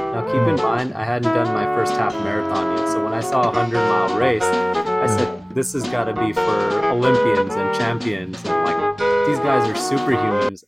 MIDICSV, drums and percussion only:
0, 0, Header, 1, 2, 480
1, 0, Start_track
1, 0, Tempo, 328048
1, 1327, Time_signature, 4, 2, 24, 8
1, 15348, End_track
2, 0, Start_track
2, 0, Title_t, "Drums"
2, 355, Note_on_c, 9, 36, 28
2, 359, Note_on_c, 9, 25, 39
2, 502, Note_off_c, 9, 36, 0
2, 828, Note_on_c, 9, 44, 56
2, 835, Note_on_c, 9, 38, 48
2, 974, Note_off_c, 9, 44, 0
2, 981, Note_off_c, 9, 38, 0
2, 1142, Note_on_c, 9, 38, 36
2, 1288, Note_off_c, 9, 38, 0
2, 1316, Note_on_c, 9, 36, 28
2, 1317, Note_off_c, 9, 25, 0
2, 1317, Note_on_c, 9, 25, 34
2, 1463, Note_off_c, 9, 36, 0
2, 1792, Note_on_c, 9, 44, 53
2, 1799, Note_on_c, 9, 38, 51
2, 1938, Note_off_c, 9, 44, 0
2, 1945, Note_off_c, 9, 38, 0
2, 2108, Note_on_c, 9, 38, 31
2, 2255, Note_off_c, 9, 38, 0
2, 2281, Note_on_c, 9, 36, 28
2, 2282, Note_off_c, 9, 25, 0
2, 2282, Note_on_c, 9, 25, 38
2, 2428, Note_off_c, 9, 36, 0
2, 2758, Note_on_c, 9, 44, 41
2, 2765, Note_on_c, 9, 38, 52
2, 2904, Note_off_c, 9, 44, 0
2, 2912, Note_off_c, 9, 38, 0
2, 3064, Note_on_c, 9, 51, 54
2, 3069, Note_on_c, 9, 36, 74
2, 3211, Note_off_c, 9, 51, 0
2, 3216, Note_off_c, 9, 36, 0
2, 3252, Note_off_c, 9, 25, 0
2, 3252, Note_on_c, 9, 25, 34
2, 3718, Note_on_c, 9, 44, 53
2, 3725, Note_on_c, 9, 38, 53
2, 3864, Note_off_c, 9, 44, 0
2, 3872, Note_off_c, 9, 38, 0
2, 4038, Note_on_c, 9, 38, 31
2, 4184, Note_off_c, 9, 38, 0
2, 4215, Note_off_c, 9, 25, 0
2, 4215, Note_on_c, 9, 25, 44
2, 4215, Note_on_c, 9, 36, 25
2, 4361, Note_off_c, 9, 36, 0
2, 4690, Note_on_c, 9, 44, 47
2, 4698, Note_on_c, 9, 48, 38
2, 4837, Note_off_c, 9, 44, 0
2, 4844, Note_off_c, 9, 48, 0
2, 4854, Note_on_c, 9, 48, 44
2, 5000, Note_off_c, 9, 48, 0
2, 5016, Note_on_c, 9, 48, 64
2, 5163, Note_off_c, 9, 48, 0
2, 5174, Note_off_c, 9, 25, 0
2, 5174, Note_on_c, 9, 25, 37
2, 5174, Note_on_c, 9, 49, 64
2, 5176, Note_on_c, 9, 36, 65
2, 5320, Note_off_c, 9, 49, 0
2, 5323, Note_off_c, 9, 36, 0
2, 5474, Note_on_c, 9, 49, 77
2, 5479, Note_on_c, 9, 36, 92
2, 5620, Note_off_c, 9, 49, 0
2, 5625, Note_off_c, 9, 36, 0
2, 5652, Note_on_c, 9, 44, 52
2, 5798, Note_off_c, 9, 44, 0
2, 5954, Note_on_c, 9, 38, 33
2, 6101, Note_off_c, 9, 38, 0
2, 6137, Note_on_c, 9, 36, 30
2, 6143, Note_off_c, 9, 25, 0
2, 6143, Note_on_c, 9, 25, 43
2, 6284, Note_off_c, 9, 36, 0
2, 6612, Note_on_c, 9, 44, 57
2, 6620, Note_on_c, 9, 38, 62
2, 6759, Note_off_c, 9, 44, 0
2, 6766, Note_off_c, 9, 38, 0
2, 6922, Note_on_c, 9, 38, 37
2, 7069, Note_off_c, 9, 38, 0
2, 7096, Note_on_c, 9, 36, 34
2, 7098, Note_off_c, 9, 25, 0
2, 7098, Note_on_c, 9, 25, 38
2, 7098, Note_on_c, 9, 38, 30
2, 7243, Note_off_c, 9, 36, 0
2, 7244, Note_off_c, 9, 38, 0
2, 7399, Note_on_c, 9, 36, 55
2, 7545, Note_off_c, 9, 36, 0
2, 7564, Note_on_c, 9, 44, 55
2, 7572, Note_on_c, 9, 38, 67
2, 7711, Note_off_c, 9, 44, 0
2, 7718, Note_off_c, 9, 38, 0
2, 7879, Note_on_c, 9, 36, 55
2, 8025, Note_off_c, 9, 36, 0
2, 8055, Note_on_c, 9, 36, 31
2, 8056, Note_off_c, 9, 25, 0
2, 8056, Note_on_c, 9, 25, 42
2, 8202, Note_off_c, 9, 36, 0
2, 8531, Note_on_c, 9, 44, 53
2, 8538, Note_on_c, 9, 38, 60
2, 8677, Note_off_c, 9, 44, 0
2, 8685, Note_off_c, 9, 38, 0
2, 9008, Note_off_c, 9, 25, 0
2, 9008, Note_on_c, 9, 25, 49
2, 9011, Note_on_c, 9, 36, 27
2, 9157, Note_off_c, 9, 36, 0
2, 9310, Note_on_c, 9, 49, 82
2, 9313, Note_on_c, 9, 36, 98
2, 9457, Note_off_c, 9, 49, 0
2, 9459, Note_off_c, 9, 36, 0
2, 9476, Note_on_c, 9, 44, 55
2, 9623, Note_off_c, 9, 44, 0
2, 9645, Note_on_c, 9, 38, 31
2, 9791, Note_off_c, 9, 38, 0
2, 9799, Note_on_c, 9, 38, 42
2, 9945, Note_off_c, 9, 38, 0
2, 9960, Note_off_c, 9, 25, 0
2, 9960, Note_on_c, 9, 25, 40
2, 9966, Note_on_c, 9, 36, 28
2, 10112, Note_off_c, 9, 36, 0
2, 10267, Note_on_c, 9, 38, 48
2, 10413, Note_off_c, 9, 38, 0
2, 10441, Note_on_c, 9, 44, 47
2, 10448, Note_on_c, 9, 38, 62
2, 10587, Note_off_c, 9, 44, 0
2, 10594, Note_off_c, 9, 38, 0
2, 10749, Note_on_c, 9, 38, 40
2, 10895, Note_off_c, 9, 38, 0
2, 10925, Note_on_c, 9, 36, 34
2, 10927, Note_off_c, 9, 25, 0
2, 10927, Note_on_c, 9, 25, 44
2, 11072, Note_off_c, 9, 36, 0
2, 11395, Note_on_c, 9, 44, 60
2, 11402, Note_on_c, 9, 38, 53
2, 11541, Note_off_c, 9, 44, 0
2, 11548, Note_off_c, 9, 38, 0
2, 11708, Note_on_c, 9, 38, 46
2, 11854, Note_off_c, 9, 38, 0
2, 11881, Note_off_c, 9, 25, 0
2, 11881, Note_on_c, 9, 25, 39
2, 11883, Note_on_c, 9, 36, 28
2, 12029, Note_off_c, 9, 36, 0
2, 12189, Note_on_c, 9, 38, 49
2, 12336, Note_off_c, 9, 38, 0
2, 12350, Note_on_c, 9, 44, 59
2, 12357, Note_on_c, 9, 38, 61
2, 12496, Note_off_c, 9, 44, 0
2, 12504, Note_off_c, 9, 38, 0
2, 12658, Note_on_c, 9, 38, 43
2, 12804, Note_off_c, 9, 38, 0
2, 12836, Note_off_c, 9, 25, 0
2, 12836, Note_on_c, 9, 25, 47
2, 12838, Note_on_c, 9, 36, 34
2, 12985, Note_off_c, 9, 36, 0
2, 13138, Note_on_c, 9, 49, 75
2, 13141, Note_on_c, 9, 36, 85
2, 13285, Note_off_c, 9, 49, 0
2, 13287, Note_off_c, 9, 36, 0
2, 13307, Note_on_c, 9, 44, 49
2, 13453, Note_off_c, 9, 44, 0
2, 13797, Note_off_c, 9, 25, 0
2, 13797, Note_on_c, 9, 25, 45
2, 13799, Note_on_c, 9, 36, 30
2, 13946, Note_off_c, 9, 36, 0
2, 14098, Note_on_c, 9, 38, 52
2, 14244, Note_off_c, 9, 38, 0
2, 14261, Note_on_c, 9, 44, 66
2, 14268, Note_on_c, 9, 38, 64
2, 14407, Note_off_c, 9, 44, 0
2, 14414, Note_off_c, 9, 38, 0
2, 14574, Note_on_c, 9, 38, 52
2, 14721, Note_off_c, 9, 38, 0
2, 14757, Note_off_c, 9, 25, 0
2, 14757, Note_on_c, 9, 25, 47
2, 14759, Note_on_c, 9, 36, 31
2, 14905, Note_off_c, 9, 36, 0
2, 15228, Note_on_c, 9, 44, 52
2, 15236, Note_on_c, 9, 38, 59
2, 15348, Note_off_c, 9, 25, 0
2, 15348, Note_off_c, 9, 38, 0
2, 15348, Note_off_c, 9, 44, 0
2, 15348, End_track
0, 0, End_of_file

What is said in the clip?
Now, keep mm-hmm. in mind, I hadn't done my first half marathon yet. So when I saw a hundred mile race, I yeah. said, this has got to be for Olympians and champions. And like, these guys are superhumans.